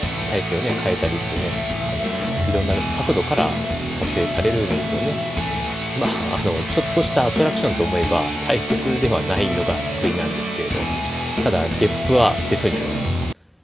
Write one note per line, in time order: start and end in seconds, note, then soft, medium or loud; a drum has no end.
0.02 0.27 A1 loud
0.02 1.34 A2 medium
0.02 1.37 E3 loud
0.02 1.33 F#5 loud
0.02 kick loud
0.02 ride loud
0.06 1.36 A3 loud
0.19 snare soft
0.36 0.60 A1 medium
0.36 ride medium
0.68 0.93 A1 medium
0.68 snare loud
0.68 ride loud
1.03 1.27 A1 medium
1.03 kick medium
1.03 ride medium
1.35 1.60 A1 loud
1.35 2.67 A2 medium
1.35 2.73 E3 medium
1.35 2.69 A3 medium
1.35 kick loud
1.35 ride loud
1.39 2.03 E5 loud
1.69 1.93 A1 medium
1.69 kick medium
1.69 ride medium
2.03 2.27 F#2 loud
2.03 2.73 E5 loud
2.03 snare medium
2.20 high tom medium
2.37 2.61 D2 medium
2.37 mid tom loud
2.53 floor tom loud
2.70 2.94 E1 loud
2.70 4.02 E2 medium
2.70 4.02 B2 loud
2.70 4.06 E3 loud
2.70 3.05 G#5 loud
2.70 kick loud
2.70 ride loud
2.70 crash loud
2.88 snare soft
3.03 3.27 E1 medium
3.03 3.51 F#5 loud
3.03 ride medium
3.37 3.61 E1 loud
3.37 snare loud
3.37 ride loud
3.51 3.67 E5 loud
3.71 3.94 E1 loud
3.71 kick medium
3.71 ride medium
3.88 snare soft
4.03 4.27 D2 loud
4.03 5.35 E2 medium
4.03 5.36 B2 medium
4.03 5.36 E3 medium
4.03 kick loud
4.03 ride loud
4.07 4.53 E5 medium
4.36 4.60 E1 medium
4.36 kick medium
4.36 ride medium
4.53 4.70 C#5 medium
4.70 5.18 G#1 loud
4.70 5.39 E5 loud
4.70 snare loud
4.70 ride loud
5.03 ride medium
5.34 5.61 A1 loud
5.34 6.68 A2 loud
5.34 5.66 G#5 loud
5.34 kick loud
5.34 ride loud
5.38 6.69 E3 loud
5.38 6.73 A3 loud
5.68 5.93 A1 medium
5.68 6.32 F#5 loud
5.68 ride medium
6.01 6.26 A1 medium
6.01 snare loud
6.01 ride loud
6.36 6.60 A1 medium
6.36 kick medium
6.36 ride medium
6.54 snare soft
6.68 6.94 A1 medium
6.68 8.01 A2 medium
6.68 8.02 E3 medium
6.68 7.19 E5 medium
6.68 kick medium
6.68 ride loud
6.73 8.03 A3 medium
7.02 7.27 A1 loud
7.02 kick medium
7.02 ride medium
7.19 7.34 C#5 medium
7.35 7.61 F#2 loud
7.35 7.67 E5 loud
7.35 snare loud
7.35 ride loud
7.69 7.93 C#2 medium
7.69 8.36 G#5 loud
7.69 ride medium
8.02 8.27 D2 loud
8.02 9.35 D3 loud
8.02 9.36 A3 loud
8.02 kick loud
8.02 crash loud
8.06 9.37 D4 loud
8.37 8.61 D2 medium
8.37 9.00 F#5 medium
8.37 ride medium
8.70 8.94 D2 medium
8.70 snare loud
8.70 ride loud
9.03 9.28 D2 medium
9.03 kick medium
9.03 ride medium
9.21 snare soft
9.36 9.61 B2 medium
9.36 10.68 D3 medium
9.36 10.70 A3 medium
9.36 9.85 E5 medium
9.36 kick loud
9.36 ride loud
9.40 10.71 D4 medium
9.70 9.95 D2 medium
9.70 kick medium
9.70 ride medium
9.88 10.05 C#5 medium
10.02 10.51 F#2 loud
10.02 10.74 D5 medium
10.02 snare loud
10.02 ride loud
10.38 ride medium
10.70 10.94 E1 loud
10.70 12.02 E2 loud
10.70 12.03 B2 loud
10.70 12.04 E3 loud
10.70 11.34 G#5 loud
10.70 kick loud
10.70 ride loud
10.88 snare soft
11.03 11.28 E1 medium
11.03 ride medium
11.37 11.61 E1 loud
11.37 snare loud
11.37 ride loud
11.71 11.95 E1 medium
11.71 12.60 E5 loud
11.71 kick medium
11.71 ride medium
11.89 snare soft
12.03 12.29 E1 loud
12.03 13.33 E2 medium
12.03 13.33 B2 medium
12.03 kick loud
12.03 ride loud
12.08 13.33 E3 medium
12.38 12.62 E1 medium
12.38 kick medium
12.38 ride medium
12.60 13.02 D5 loud
12.72 12.96 D2 loud
12.72 snare medium
12.88 high tom medium
13.05 13.33 E1 loud
13.05 mid tom loud
13.21 floor tom loud